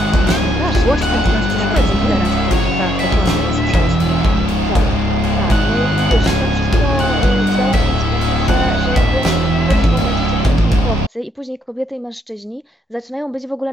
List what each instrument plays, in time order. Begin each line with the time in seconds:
Already playing: distorted electric guitar G#2 D#3 G#3, lead electric guitar F#5
0.00 crash
0.14 fingered electric bass C#1, distorted electric guitar C#2 G#2 C#3, kick
0.27 lead electric guitar G#5, snare, crash
0.75 fingered electric bass D1, distorted electric guitar D2 A2 D3, kick, crash
1.02 lead electric guitar F#5, crash
1.25 fingered electric bass G1, distorted electric guitar G2 D3 G3, kick
1.50 crash
1.76 fingered electric bass C#1, distorted electric guitar C#2 G#2 C#3, lead electric guitar E5, kick, crash
2.25 crash
2.51 fingered electric bass F#1, distorted electric guitar F#2 C#3 F#3, lead electric guitar C#5, kick, crash
2.99 lead electric guitar E5, crash
3.12 fingered electric bass D1, distorted electric guitar D2 A2 D3, kick
3.25 snare, crash
3.73 fingered electric bass E1, distorted electric guitar E2 B2 E3, kick, crash
4.00 crash
4.24 fingered electric bass C#1, distorted electric guitar C#2 G#2 C#3, kick
4.48 crash
4.75 fingered electric bass C#1, distorted electric guitar C#2 G#2 C#3, kick, crash
5.23 crash
5.50 fingered electric bass G#1, distorted electric guitar G#2 D#3 G#3, lead electric guitar F#5, kick, crash
5.98 crash
6.11 fingered electric bass C#1, distorted electric guitar C#2 G#2 C#3, kick
6.24 lead electric guitar G#5, snare, crash
6.72 fingered electric bass D1, distorted electric guitar D2 A2 D3, kick, crash
6.99 lead electric guitar F#5, crash
7.23 fingered electric bass G1, distorted electric guitar G2 D3 G3, kick
7.47 crash
7.73 fingered electric bass D1, distorted electric guitar D2 A2 D3, lead electric guitar E5, kick, crash
8.21 crash
8.48 fingered electric bass C#1, distorted electric guitar C#2 G#2 C#3, lead electric guitar F#5, kick, crash
8.96 fingered electric bass D1, distorted electric guitar D2 A2 D3, lead electric guitar E5, kick, crash
9.22 fingered electric bass E1, distorted electric guitar E2 B2 E3, snare, crash
9.70 fingered electric bass C#1, distorted electric guitar C#2 G#2, kick, crash
9.84 fingered electric bass A1, distorted electric guitar A2 E3, kick
9.97 fingered electric bass C#1, distorted electric guitar C#2 G#2 C#3, crash
10.44 fingered electric bass E1, distorted electric guitar E2 B2, kick, crash
10.58 fingered electric bass A1, distorted electric guitar A2 E3, kick
10.71 fingered electric bass C#1, distorted electric guitar C#2 G#2 C#3, kick, crash